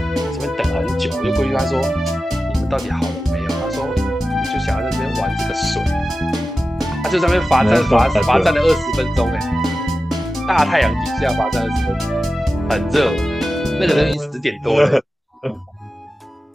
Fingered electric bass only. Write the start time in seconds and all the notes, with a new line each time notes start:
Already playing: E2
0.29 D2
0.64 E2
0.89 E2
1.24 G#2
1.59 E2
1.96 E2
2.32 B1
2.54 A1
2.90 E2
3.26 E2
3.62 A1
3.97 G2
4.20 A1
4.56 G1
4.91 A1
5.26 A1
5.62 A1
5.86 E1
6.21 E2
6.57 E1
6.92 D2
7.28 E1
7.51 E1
7.86 G#1
8.22 E1
8.58 E1
8.93 G#1
9.17 A1
9.52 E2
9.87 E2
10.22 A1
10.58 G2
10.82 A1
11.17 G1
11.53 A1
11.87 A1
12.24 F1
12.47 E1
13.06 E2
13.65 D2
14.00 B1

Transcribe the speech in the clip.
这边等很久，我就过去他说，你们到底好了没有？他说你们就想要在这边玩这个水，他就在那边罚站罚罚站了二十分钟，哎，大太阳底下罚站二十分钟，很热。那个时候已经十点多了，